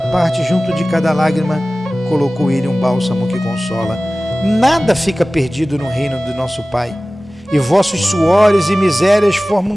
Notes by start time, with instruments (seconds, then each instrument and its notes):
Already playing: harp G#4
0.00 harp B2, fiddle E5
0.50 harp F#3
0.71 fiddle C#5
0.95 harp A3, fiddle B4
1.39 fiddle B4
1.44 fiddle A4
1.86 fiddle C#5
1.91 harp B2, fiddle B4
2.37 harp F#3, fiddle B4
2.86 harp A3
3.33 fiddle D#5
3.81 harp E2, fiddle E5
4.30 harp B2
4.77 harp E3, fiddle E5 F#5
5.79 fiddle D#5 E5
6.90 harp G#3
7.48 fiddle C#5
7.76 fiddle B4 C#5
7.92 fiddle B4
7.96 harp G2
8.03 fiddle D5
9.41 fiddle D5
9.49 fiddle C#5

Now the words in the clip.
parte, junto de cada lágrima, colocou ele um bálsamo que consola. Nada fica perdido no reino do nosso Pai. E vossos suores e misérias formam